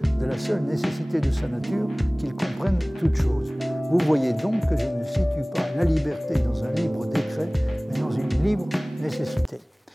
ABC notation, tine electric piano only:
X:1
M:4/4
L:1/8
Q:"Swing 16ths" 1/4=76
K:Clyd
V:1 name="Tine electric piano"
[D,A,C=Fe] [D,A,CFe]3 [^C,^G,^A,B,^DE^E]4 | [C,B,DEG] [C,B,DEFG]4 z3 | [A,,A,CEG] [A,,A,CEA]3 [D,A,B,CEF]4 |]